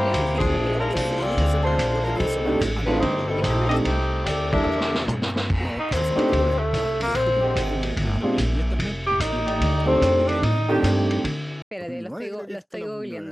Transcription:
Already playing: G2 A#3 E4 G4 C5
0.13 D2, kick, hi-hat pedal, ride
0.37 F3 C4 D4 G#4, kick, ride
0.54 A#1
0.79 G#3 D4 F4 A#4
0.93 C2 G#3 D4 F4 C5, kick, hi-hat pedal, ride
1.21 C4 F4 G#4 D5
1.37 D2, kick, ride
1.63 G#3 D4 F4 C5
1.79 A#1, kick, hi-hat pedal, ride
2.03 G#3 D4 F4 A#4
2.17 C2 G3 C4 D#4 A4, kick, ride
2.45 A3 C4 D4 D#4 G4
2.61 A1, kick, hi-hat pedal, ride
2.86 G#3 A3 C4 D4 D#4 F4 B4
2.99 G1 A3 D#4 G4 C5, kick, ride
3.28 G3 C4 D#4 A4
3.42 A#1 A3 D#4 G4 C5, kick, hi-hat pedal, ride
3.68 A3 C4 D4 D#4 G4 A4 D#5, ride
3.83 C2 A3 D#4 G4 C5, kick, ride
4.24 D2 C4 G4 A4 D5, kick, hi-hat pedal, ride
4.52 G3 A#3 D4 E4 G4 A4 A#4 E5, kick, ride
4.65 E2
4.81 snare
4.95 snare
5.07 G2, hi-hat pedal, mid tom
5.22 snare
5.36 snare
5.50 F2, kick, crash
5.76 D#4, muted upright bass stroke
5.91 D#2 C4, kick, hi-hat pedal, ride
6.16 A3 C4 D4 D#4 G4, muted upright bass stroke, ride
6.32 D2, kick, ride
6.58 A3
6.73 C2, kick, hi-hat pedal, ride
7.01 A#3, ride
7.15 A#1 C4, kick, ride
7.41 D3 G#3 C4 G4
7.56 G#1, kick, hi-hat pedal, ride
7.83 ride
7.97 G1, kick, ride
8.22 G#3 C4 D4 F4 G4, muted upright bass stroke
8.38 A#1, kick, hi-hat pedal, ride
8.79 F1, kick, ride
9.06 G4
9.20 A1 D#4, kick, hi-hat pedal, ride
9.46 A3 D#4 G4 D5, ride
9.60 D2, kick, ride
9.85 A3 C4 D4 D#4 G4
10.01 F2, kick, hi-hat pedal, ride
10.27 D4, ride
10.43 A2 D#4, kick, ride
10.68 D#3 A3 C4 D4 D#4 G4
10.83 G2, kick, hi-hat pedal, ride
11.11 ride
11.24 D3, kick, ride

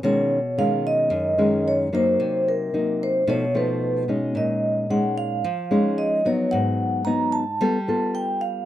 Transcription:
0.03 B2 D#3 G#3 C#4 C#5
0.58 D#3 G#3 C#4 F5
0.87 D#5
1.10 F#2
1.38 D#3 G#3 C#4
1.68 C#5
1.93 F#3 A#3 D#4 C5
2.20 C3
2.48 A#4
2.74 F#3 A#3 D#4
3.03 C5
3.27 B2 F3 A3 D#4 C#5
3.54 F3 A3 D#4 B4
4.08 G#3 C#4 D#4
4.35 A#2 D#5
4.90 G#3 C#4 D#4 F#5
5.18 F5
5.44 F3
5.71 G#3 C#4 D#4
5.98 D#5
6.25 F#3 B3 D#4 C#5
6.51 G#2 F#5
7.05 F#3 B3 D#4 A#5
7.32 A5
7.61 G3 B3 F4 A4
7.88 B3 F4 A4
8.15 G5
8.41 F5

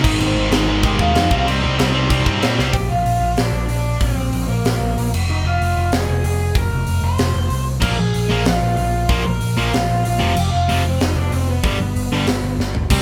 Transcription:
Already playing: D#4
0.03 G#1 G#2 D#3 G#3, kick, crash
0.19 G#1 G#2 D#3 G#3 C4 C5, crash
0.35 G#1 G#2 D#3 G#3
0.51 G#1 G#2 D#3 G#3, snare, crash
0.67 G#2 D#3 G#3 D#4 D#5
0.83 G#1 G#2 D#3 G#3 G4 G5, kick, crash
0.99 D#2 G#2 D#3 G#3 F4 F5, kick
1.14 F2 G#2 D#3 G#3, snare, crash
1.30 C2 C3 G3 C4, kick
1.35 F4 F5
1.44 C2 G3 C4 D#4 D#5
1.48 C3, crash
1.62 C2 C3 G3 C4
1.78 C2 C3 G3 C4, snare, crash
1.93 C3 G3 C4
2.10 C2 C3 G3 C4, kick, crash
2.24 G2 C3 G3 C4, kick
2.40 A#2 C3 G3 C4, snare, crash
2.57 C2 C3 G3 C4, snare
2.72 A#1 G4 G5, kick, open hi-hat
2.89 A#1 F4 F5
3.05 A#1, open hi-hat
3.21 A#1
3.37 A#1 D4 D5, snare, open hi-hat
3.53 A#1
3.67 A#1 D4 D5, open hi-hat
4.00 A#1 C4 C5, kick, open hi-hat
4.16 A#1
4.33 A#1, open hi-hat
4.48 A#1 A#3 A#4
4.64 A#1, snare, open hi-hat
4.81 A#1
4.98 A#1, open hi-hat
5.13 F1, crash
5.29 F1 D#4 D#5
5.44 F1 F4 F5
5.61 F1, open hi-hat
5.77 F1
5.92 F1 G#4 G#5, snare, open hi-hat
6.09 F1
6.24 F1 G#4 G#5, open hi-hat
6.55 F1 A#4 A#5, kick, open hi-hat
6.71 F1
6.87 F1, open hi-hat
7.02 F1 C5 C6
7.18 F1, snare, open hi-hat
7.35 F1
7.50 C2, open hi-hat
7.81 A#1 A#2 F3 A#3 A#4 A#5, kick, crash
7.96 A#1 G#4 G#5
8.14 A#1, open hi-hat
8.30 A#1 A#2 F3 A#3
8.45 A#1 F4 F5, snare, open hi-hat
8.62 A#1
8.76 A#1 F4 F5, open hi-hat
9.09 A#1 A#2 F3 A#3 C5 C6, kick, open hi-hat
9.26 A#1 A#4 A#5
9.41 A#1, open hi-hat
9.58 A#1 A#2 F3 A#3
9.72 A#1 F4 F5, snare, open hi-hat
9.90 A#1
10.05 A#1 F4 F5, open hi-hat
10.19 F1 F2 C3 F3
10.36 F1 G4 G5, crash
10.50 F1 F4 F5
10.69 F1 F2 C3 F3, open hi-hat
10.85 F1 C4 C5
11.00 F1 D#4 D#5, snare, open hi-hat
11.16 F1 D4 D5
11.31 F1 C4 C5, open hi-hat
11.49 B3 B4
11.63 G1 G2 D3 G3, kick, open hi-hat
11.80 G1
11.96 G1, open hi-hat
12.11 G1 G2 D3 G3
12.27 G1, snare, open hi-hat
12.43 G1
12.59 G1, snare
12.75 floor tom
12.90 C2 C3 G3 C4, kick, crash

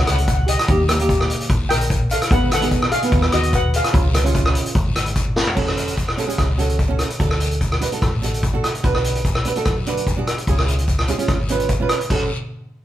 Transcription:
Already playing: A3 C#4 F#4
0.04 F#5, cross-stick, closed hi-hat
0.09 C#2 F#5
0.18 F#5, closed hi-hat
0.28 F#5, kick, closed hi-hat, short guiro
0.35 F#5
0.47 G4 D#5, closed hi-hat, short guiro
0.59 cross-stick, closed hi-hat
0.68 D#2 A#3 D#4 G4, kick, closed hi-hat, long guiro
0.88 A#3 D#4 G4, cross-stick, closed hi-hat, short guiro
0.99 A#3 D#4 G4, closed hi-hat
1.09 kick, closed hi-hat, short guiro
1.21 cross-stick
1.30 closed hi-hat
1.40 closed hi-hat
1.50 A#1, kick, closed hi-hat, long guiro
1.69 A#1 A#4 G5, cross-stick, closed hi-hat
1.81 closed hi-hat
1.90 kick, closed hi-hat, short guiro
2.10 A4 F5, closed hi-hat, short guiro
2.22 cross-stick, closed hi-hat
2.30 G#1 B3 D#4 G#4 B4 F#5, kick, closed hi-hat, long guiro
2.52 A4 F#5, cross-stick, closed hi-hat, short guiro
2.61 B3 D#4 G#4, closed hi-hat
2.71 kick, closed hi-hat, short guiro
2.82 cross-stick
2.92 G#4 F5, closed hi-hat
3.03 B3 D#4 B4, closed hi-hat
3.12 D#2, kick, closed hi-hat, long guiro
3.22 cross-stick
3.32 D#2 F#4 D#5, cross-stick, closed hi-hat
3.43 closed hi-hat
3.53 B4 F#5, kick, closed hi-hat, short guiro
3.74 G#4 F5, closed hi-hat, short guiro
3.84 cross-stick, closed hi-hat
3.93 C#2 C#4 F4 G#4, kick, closed hi-hat, long guiro
4.14 C#4 F4 B4, cross-stick, closed hi-hat, short guiro
4.24 C#4 F4 G#4, closed hi-hat
4.34 kick, closed hi-hat, short guiro
4.45 cross-stick
4.55 closed hi-hat
4.66 closed hi-hat
4.75 G#1, kick, closed hi-hat, long guiro
4.95 G#1, cross-stick, closed hi-hat
5.06 closed hi-hat
5.16 kick, closed hi-hat, short guiro
5.36 snare
5.47 floor tom
5.56 F#1 C#4 F#4 A4, kick, crash, long guiro
5.68 cross-stick
5.77 closed hi-hat
5.88 closed hi-hat
5.97 kick, closed hi-hat, short guiro
6.08 cross-stick
6.17 C#4 F#4 A4, closed hi-hat, short guiro
6.27 C#4 F#4 G#4, closed hi-hat
6.38 C#2, kick, cross-stick, closed hi-hat, long guiro
6.58 C#4 F#4 A4, closed hi-hat, short guiro
6.69 closed hi-hat
6.79 kick, closed hi-hat, short guiro
6.88 C#4 F#4 A4
6.99 cross-stick, closed hi-hat
7.10 closed hi-hat
7.19 D2 D4 F#4 A4, kick, closed hi-hat, long guiro
7.31 cross-stick
7.40 closed hi-hat
7.51 closed hi-hat
7.61 kick, closed hi-hat, short guiro
7.72 cross-stick
7.80 D4 F#4 B4, closed hi-hat, short guiro
7.92 D4 F#4 A4, closed hi-hat
8.01 A1, kick, cross-stick, closed hi-hat, long guiro
8.22 D4 F#4 A4, closed hi-hat, short guiro
8.34 closed hi-hat
8.43 kick, closed hi-hat, short guiro
8.53 D4 F#4 A4
8.64 cross-stick, closed hi-hat
8.75 closed hi-hat
8.83 B1 D4 F#4 B4, kick, closed hi-hat, long guiro
8.95 cross-stick
9.04 closed hi-hat
9.15 closed hi-hat
9.25 kick, closed hi-hat, short guiro
9.35 cross-stick
9.45 D4 F#4 B4, closed hi-hat
9.55 D4 F#4 A4, closed hi-hat
9.65 F#2, kick, cross-stick, closed hi-hat, long guiro
9.86 D4 F#4 B4, closed hi-hat, short guiro
9.97 closed hi-hat
10.07 kick, closed hi-hat, short guiro
10.17 D4 F#4 G#4
10.27 cross-stick, closed hi-hat
10.38 closed hi-hat
10.47 C#2 C#4 F4 G#4, kick, closed hi-hat, long guiro
10.58 cross-stick
10.68 closed hi-hat
10.79 closed hi-hat
10.88 kick, closed hi-hat, short guiro
10.99 cross-stick
11.08 C#4 F4 G#4, closed hi-hat, short guiro
11.18 C#4 F4 G#4, closed hi-hat
11.28 G#1, kick, cross-stick, closed hi-hat, long guiro
11.49 C#4 F4 B4, closed hi-hat, short guiro
11.60 closed hi-hat
11.69 kick, closed hi-hat, short guiro
11.80 C#4 F4 B4
11.89 cross-stick, closed hi-hat
12.01 closed hi-hat
12.10 F#1 C#4 F#4 A4, kick, crash, long guiro

